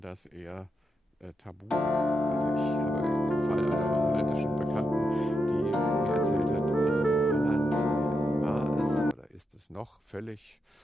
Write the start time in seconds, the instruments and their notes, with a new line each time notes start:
1.71 tuba D2, hammered dulcimer F3 A3 D4
1.98 clarinet D4
2.30 clarinet C#4
2.42 clarinet D4
3.02 clarinet E4
3.30 clarinet F4
3.71 hammered dulcimer F3 A3 D4
4.92 clarinet E4
5.29 clarinet F4
5.62 clarinet G4
5.73 tuba D2, hammered dulcimer F3 A#3 D4, clarinet F4
5.93 clarinet G4
6.09 clarinet A4
6.23 clarinet G4
6.37 clarinet F4
6.48 clarinet G4
6.62 clarinet G4
6.74 clarinet A4
6.89 clarinet A#4
7.04 clarinet A4
7.32 clarinet D4
7.71 hammered dulcimer F3 A#3 D4
8.78 clarinet E4
8.89 clarinet D4
8.96 hammered dulcimer F3 A#3 D4